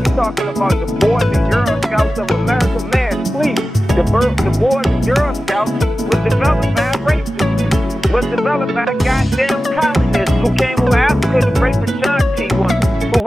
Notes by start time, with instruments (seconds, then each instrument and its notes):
Already playing: ambient pad C#3 B3 E4, synth pluck B4
0.05 tine electric piano G#3 B3 C#4 E4, finger snap, kick, cross-stick, low conga, shaker
0.24 shaker
0.37 clean electric guitar E4 C#5, synth pluck G#4, finger snap, cross-stick, shaker
0.56 tine electric piano G#3 B3 C#4 E4, high conga, shaker
0.70 clean electric guitar E4 B4, synth pluck A4, kick, low conga, shaker
0.87 tine electric piano G#3 B3 C#4 E4, high conga, shaker
1.01 picked electric bass A1, ambient pad C#3 A3 F#4, tine electric piano F#3 A3 C#4 E4, clean electric guitar E4 B4, finger snap, cross-stick, shaker
1.19 clean electric guitar C#4 A4, synth pluck B4, mid tom, shaker
1.34 tine electric piano F#3 A3 C#4 E4, kick, low conga, shaker
1.52 clean electric guitar E4 C#5, mid tom, shaker
1.66 clean electric guitar D#4 B4, synth pluck C#5, high conga, shaker
1.83 picked electric bass C#2, tine electric piano F#3 A3 C#4 E4, synth pluck E5, finger snap, cross-stick, high conga, shaker
1.98 clean electric guitar C#4 A4, synth pluck C#5, kick, shaker
2.15 high conga, shaker
2.29 picked electric bass A1, tine electric piano F#3 A3 C#4 E4, clean electric guitar E4 C#5, synth pluck A4, finger snap, cross-stick
2.47 clean electric guitar D#4 B4, high conga, shaker
2.61 tine electric piano F#3 A3 C#4 E4, clean electric guitar C#4 A4, finger snap, kick, cross-stick, low conga, shaker
2.79 shaker
2.93 clean electric guitar A3 F#4, finger snap, kick, cross-stick, shaker
3.11 tine electric piano F#3 A3 C#4 E4, clean electric guitar B3 G#4, high conga, shaker
3.25 low conga, shaker
3.43 tine electric piano F#3 A3 C#4 E4, high conga, shaker
3.57 clean electric guitar C#4 A4, finger snap, cross-stick, shaker
3.75 mid tom, shaker
3.89 picked electric bass C#2, ambient pad C#3 B3 E4, tine electric piano G#3 B3 C#4 E4, clean electric guitar E4 C#5, kick, low conga, shaker
4.07 mid tom, shaker
4.21 clean electric guitar D#4 B4, high conga, shaker
4.38 picked electric bass G#1, tine electric piano G#3 B3 C#4 E4, finger snap, cross-stick, high conga, shaker
4.53 shaker
4.71 high conga, shaker
4.84 picked electric bass B1, tine electric piano G#3 B3 C#4 E4, clean electric guitar E4 C#5, finger snap, kick, cross-stick
5.02 high conga, shaker
5.16 tine electric piano G#3 B3 C#4 E4, finger snap, kick, cross-stick, low conga, shaker
5.35 shaker
5.48 clean electric guitar E4 C#5, finger snap, cross-stick, shaker
5.66 tine electric piano G#3 B3 C#4 E4, high conga, shaker
5.81 clean electric guitar E4 B4, synth pluck A4, kick, low conga, shaker
5.98 tine electric piano G#3 B3 C#4 E4, high conga, shaker
6.12 picked electric bass A1, tine electric piano F#3 A3 C#4 E4, ambient pad A3 F#4, clean electric guitar E4 B4, finger snap, cross-stick, shaker
6.30 clean electric guitar C#4 A4, synth pluck B4, mid tom, shaker
6.45 tine electric piano F#3 A3 C#4 E4, kick, low conga, shaker
6.62 clean electric guitar E4 C#5, mid tom, shaker
6.76 clean electric guitar D#4 B4, synth pluck C#5, open hi-hat, high conga, shaker
6.93 picked electric bass C#2, tine electric piano F#3 A3 C#4 E4, finger snap, cross-stick, high conga, shaker
7.08 clean electric guitar C#4 A4, kick, shaker
7.26 high conga, shaker
7.39 picked electric bass A1, tine electric piano F#3 A3 C#4 E4, clean electric guitar E4 C#5, synth pluck C#5, finger snap, cross-stick, low conga, shaker
7.58 clean electric guitar D#4 B4, high conga, shaker
7.71 tine electric piano F#3 A3 C#4 E4, clean electric guitar C#4 A4, finger snap, kick, cross-stick, low conga, shaker
7.90 shaker
8.03 clean electric guitar A3 F#4, finger snap, kick, cross-stick, shaker
8.22 tine electric piano F#3 A3 C#4 E4, clean electric guitar B3 G#4, high conga, shaker
8.38 synth pluck A4
8.53 tine electric piano F#3 A3 C#4 E4
8.69 clean electric guitar C#4 A4
8.87 synth pluck B4
9.00 picked electric bass C#2, ambient pad C#3 B3 E4, tine electric piano G#3 B3 C#4 E4, clean electric guitar B3 G#4, kick, crash, low conga, shaker
9.18 mid tom, shaker
9.32 clean electric guitar D#4 B4, high conga, shaker
9.49 tine electric piano G#3 B3 C#4 E4, synth pluck C#5, finger snap, cross-stick, high conga, shaker
9.64 synth pluck C#5, shaker
9.82 clean electric guitar D#4 B4, high conga, shaker
9.95 picked electric bass B1, tine electric piano G#3 B3 C#4 E4, finger snap, kick, cross-stick, low conga
10.13 clean electric guitar E4 C#5, synth pluck E5, high conga, shaker
10.27 picked electric bass B1, tine electric piano G#3 B3 C#4 E4, clean electric guitar G#4 E5, finger snap, kick, cross-stick, low conga, shaker
10.45 shaker
10.59 finger snap, cross-stick, shaker
10.77 picked electric bass B1, tine electric piano G#3 B3 C#4 E4, high conga, shaker
10.87 synth pluck B4
10.91 synth pluck A4, kick, low conga, shaker
11.09 picked electric bass C#2, tine electric piano G#3 B3 C#4 E4, high conga, shaker
11.23 picked electric bass A1, tine electric piano F#3 A3 C#4 E4, ambient pad A3 F#4, clean electric guitar E4 B4, finger snap, cross-stick, shaker
11.41 synth pluck B4, mid tom, high conga, shaker
11.55 tine electric piano F#3 A3 C#4 E4, clean electric guitar C#4 A4, kick, low conga, shaker
11.73 mid tom, shaker
11.87 clean electric guitar D#4 B4, high conga, shaker
12.04 tine electric piano F#3 A3 C#4 E4, synth pluck C#5, finger snap, cross-stick, high conga, shaker
12.19 synth pluck C#5, kick, shaker
12.37 clean electric guitar D#4 B4, high conga, shaker
12.50 picked electric bass B1, tine electric piano F#3 A3 C#4 E4, finger snap, cross-stick, low conga
12.69 clean electric guitar E4 C#5, synth pluck E5, high conga, shaker
12.82 picked electric bass A1, tine electric piano F#3 A3 C#4 E4, finger snap, kick, cross-stick, low conga, shaker
13.01 clean electric guitar C#4 A4, shaker
13.14 clean electric guitar D#4 B4, finger snap, kick, cross-stick, shaker